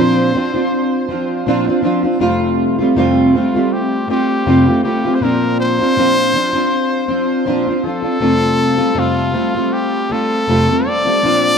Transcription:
Already playing: steel-string acoustic guitar A#2 F3 C4 D4 F4, trumpet C5
0.34 steel-string acoustic guitar F3 C4 D4 F4
0.54 steel-string acoustic guitar C4 D4 F4
1.08 steel-string acoustic guitar F3 C4 D4 F4
1.46 steel-string acoustic guitar A#2 F3 C4 D4 F4
1.67 steel-string acoustic guitar C4 D4 F4
1.82 steel-string acoustic guitar F3 C4 D4 F4
2.03 steel-string acoustic guitar C4 D4 F4
2.19 steel-string acoustic guitar F2 C3 G3 A3 C4 F4
2.79 steel-string acoustic guitar G3 A3 C4 F4
2.95 steel-string acoustic guitar F2 C3 G3 A3 C4 F4
3.35 steel-string acoustic guitar G3 A3 C4 F4, trumpet F4
3.54 steel-string acoustic guitar G3 A3 C4 F4
3.73 trumpet G4
4.07 steel-string acoustic guitar G3 A3 C4 F4, trumpet G4
4.46 steel-string acoustic guitar F2 C3 G3 A3 C4 F4
4.66 steel-string acoustic guitar G3 A3 C4 F4
4.83 steel-string acoustic guitar G3 A3 C4 F4, trumpet G4
5.05 steel-string acoustic guitar G3 A3 C4 F4
5.15 trumpet C5
5.21 steel-string acoustic guitar A#2 F3 C4 D4 F4, trumpet A#4
5.60 trumpet C5
5.79 steel-string acoustic guitar C4 D4 F4
5.97 steel-string acoustic guitar A#2 F3 C4 D4 F4
6.34 steel-string acoustic guitar F3 C4 D4 F4
6.53 steel-string acoustic guitar C4 D4 F4
7.08 steel-string acoustic guitar F3 C4 D4 F4
7.45 steel-string acoustic guitar A#2 F3 C4 D4 F4
7.67 steel-string acoustic guitar C4 D4 F4
7.84 steel-string acoustic guitar F3 C4 D4 F4, trumpet A4
8.02 steel-string acoustic guitar C4 D4 F4
8.20 steel-string acoustic guitar F2 C3 G3 A3 C4 F4
8.77 steel-string acoustic guitar G3 A3 C4 F4
8.94 steel-string acoustic guitar F2 C3 G3 A3 C4 F4
8.99 trumpet F4
9.33 steel-string acoustic guitar G3 A3 C4 F4
9.55 steel-string acoustic guitar G3 A3 C4 F4
9.73 trumpet G4
10.10 steel-string acoustic guitar G3 A3 C4 F4, trumpet A4
10.47 steel-string acoustic guitar F2 C3 G3 A3 C4 F4
10.69 steel-string acoustic guitar G3 A3 C4 F4
10.85 steel-string acoustic guitar G3 A3 C4 F4, trumpet D5
11.05 steel-string acoustic guitar G3 A3 C4 F4
11.22 steel-string acoustic guitar A#2 F3 C4 D4 F4

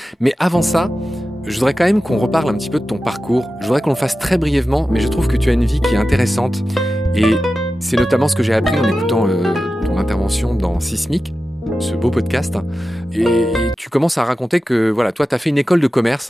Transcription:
0.53 grand piano D2 A2 F3 D4 C5
2.08 grand piano C3 G3 F4 D5
3.02 grand piano G5
3.32 grand piano F5
3.62 grand piano E5
3.93 grand piano D5
4.25 upright bass C2
4.88 grand piano E3 A3 D4
4.92 grand piano G4
5.18 upright bass B1
5.81 grand piano B2 E4 A4, hollow-body jazz guitar B4
6.12 upright bass G2
6.77 hollow-body jazz guitar C5
7.05 upright bass F2
7.23 hollow-body jazz guitar D5
7.32 hollow-body jazz guitar C5
7.44 hollow-body jazz guitar B4
7.56 hollow-body jazz guitar C5
7.97 upright bass G2, hollow-body jazz guitar C#5
8.59 grand piano F3 A#3 D#4
8.64 hollow-body jazz guitar D#5, grand piano G5
8.73 hollow-body jazz guitar C5 C#5
8.83 hollow-body jazz guitar C#5
8.92 hollow-body jazz guitar A#4
9.45 hollow-body jazz guitar G4
9.56 hollow-body jazz guitar G#4
9.77 grand piano A#3
9.81 upright bass C2, grand piano D#4 G#4
9.89 grand piano C5
10.74 upright bass D#2
11.62 grand piano A#3 D#4
11.66 upright bass F2, grand piano G#4
11.72 grand piano C5
13.21 grand piano F4 C5 D5
13.26 hollow-body jazz guitar A#4
13.53 upright bass C2, hollow-body jazz guitar C5

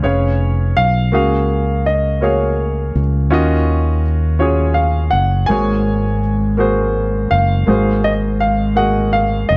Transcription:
0.02 fingered electric bass F1, grand piano C#4 G#4 B4 C#5 F5
0.77 fingered electric bass B1, grand piano F5
1.12 fingered electric bass C#2, grand piano C#3 A#3 F#4 G#4 F5
1.86 grand piano D#5
2.21 grand piano A#3 F#4 G#4 C#5 F5
2.95 fingered electric bass C#2
3.30 fingered electric bass D#2, grand piano D#3 C#4 F4 F#4 D#5
4.39 grand piano C#4 F4 F#4 G#4 C#5
4.74 grand piano F5
5.11 fingered electric bass F#1, grand piano F#5
5.46 fingered electric bass G#1, grand piano G#2 A#3 F#4 G#5
5.50 grand piano G#4 C#5
6.57 grand piano A#3 F#4 G#4 C5
7.31 fingered electric bass F#1, grand piano F5
7.66 fingered electric bass G#1, grand piano G#2 A#3 F#4 G#4 C5
8.04 grand piano D#5
8.40 grand piano F5
8.75 grand piano A#3 F#4 G#4 D#5 F#5
9.13 grand piano F5
9.49 fingered electric bass F1, grand piano D#5

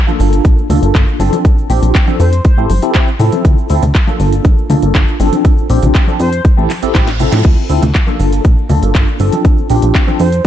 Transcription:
0.07 tine electric piano A#3 D4 F4 A4, high conga, shaker
0.19 analog synth bass G1, open hi-hat, shaker
0.33 closed hi-hat, shaker
0.44 analog synth bass A#1, kick, closed hi-hat, shaker
0.46 shaker
0.58 shaker
0.70 analog synth bass D2, tine electric piano A#3 D4 F4 A4, open hi-hat, high conga, low conga, shaker
0.82 analog synth bass G1, closed hi-hat, shaker
0.95 analog synth bass G1, kick, clap, closed hi-hat, shaker
1.08 shaker
1.20 analog synth bass G1, tine electric piano C4 D4 F4 A4, open hi-hat, shaker
1.33 closed hi-hat, high conga, shaker
1.45 kick, closed hi-hat, shaker
1.58 analog synth bass A#1, shaker
1.69 analog synth bass A#1, tine electric piano C4 D4 F4 G4, open hi-hat, shaker
1.83 analog synth bass A#1, closed hi-hat, shaker
1.95 kick, clap, closed hi-hat, shaker
2.07 tine electric piano C4 D4 F4 A4, high conga, shaker
2.19 analog synth bass F2, analog polysynth C5, open hi-hat, shaker
2.32 closed hi-hat, shaker
2.45 analog polysynth C5, kick, closed hi-hat, shaker
2.57 analog synth bass A1, tine electric piano C4 E4 G4 A4, shaker
2.70 analog synth bass G1, open hi-hat, high conga, shaker
2.82 tine electric piano C4 E4 G4 A4, closed hi-hat, shaker
2.94 tine electric piano C4 E4 G4 C5, kick, clap, closed hi-hat, shaker
3.08 shaker
3.19 analog synth bass A2, tine electric piano C4 E4 F4 A4, open hi-hat, low conga, shaker
3.32 closed hi-hat, high conga, shaker
3.45 analog synth bass D2, kick, closed hi-hat, shaker
3.58 shaker
3.69 analog synth bass D2, tine electric piano C4 E4 F4 A4, open hi-hat, shaker
3.82 analog synth bass D2, closed hi-hat, low conga, shaker
3.94 kick, clap, closed hi-hat, shaker
4.07 tine electric piano A#3 D4 F4 A4, high conga, shaker
4.20 analog synth bass G1, open hi-hat, shaker
4.33 closed hi-hat, shaker
4.45 analog synth bass A#1, kick, closed hi-hat, shaker
4.58 shaker
4.70 analog synth bass D2, tine electric piano A#3 D4 F4 A4, open hi-hat, high conga, low conga, shaker
4.83 analog synth bass G1, closed hi-hat, shaker
4.95 analog synth bass G1, kick, clap, closed hi-hat, shaker
5.08 shaker
5.20 analog synth bass G1, tine electric piano C4 D4 F4 A4, open hi-hat, shaker
5.33 closed hi-hat, high conga, shaker
5.45 kick, closed hi-hat, shaker
5.57 analog synth bass A#1, shaker
5.70 analog synth bass A#1, tine electric piano C4 D4 F4 G4, open hi-hat, shaker
5.83 analog synth bass A#1, closed hi-hat, low conga, shaker
5.95 kick, clap, closed hi-hat, shaker
6.07 tine electric piano C4 D4 F4 A4, high conga, shaker
6.20 analog synth bass F2, analog polysynth C5, open hi-hat, shaker
6.33 closed hi-hat, shaker
6.45 kick, closed hi-hat, reverse cymbal, shaker
6.57 analog synth bass A1, tine electric piano C4 E4 G4 A4, shaker
6.70 clap, open hi-hat, high conga, shaker
6.82 analog synth bass A1, tine electric piano C4 E4 G4 A4, closed hi-hat, shaker
6.95 analog synth bass A1, tine electric piano C4 E4 G4 C5, kick, snare, clap, closed hi-hat, shaker
7.07 snare, shaker
7.20 tine electric piano C4 E4 F4 A4, open hi-hat, low conga, shaker
7.32 analog synth bass A2, snare, closed hi-hat, high conga, shaker
7.45 analog synth bass D2, kick, closed hi-hat, crash, shaker
7.57 shaker
7.69 analog synth bass D2, tine electric piano C4 E4 F4 A4, open hi-hat, shaker
7.70 shaker
7.83 analog synth bass D2, closed hi-hat, low conga, shaker
7.95 kick, clap, closed hi-hat, shaker
8.07 tine electric piano A#3 D4 F4 A4, high conga, shaker
8.20 analog synth bass G1, open hi-hat, shaker
8.33 closed hi-hat, shaker
8.44 analog synth bass A#1, kick, closed hi-hat, shaker
8.58 shaker
8.69 analog synth bass D2, tine electric piano A#3 D4 F4 A4, open hi-hat, high conga, low conga, shaker
8.83 analog synth bass G1, closed hi-hat, shaker
8.95 analog synth bass G1, kick, clap, closed hi-hat, shaker
9.08 shaker
9.19 analog synth bass G1, tine electric piano C4 D4 F4 A4, open hi-hat, shaker
9.32 closed hi-hat, high conga, shaker
9.45 kick, closed hi-hat, shaker
9.58 analog synth bass A#1, shaker
9.70 analog synth bass A#1, tine electric piano C4 D4 F4 G4, open hi-hat, shaker
9.82 analog synth bass A#1, closed hi-hat, shaker
9.95 kick, clap, closed hi-hat, shaker
10.07 tine electric piano C4 D4 F4 A4, high conga, shaker
10.19 analog synth bass F2, analog polysynth C5, open hi-hat, shaker
10.32 closed hi-hat, shaker

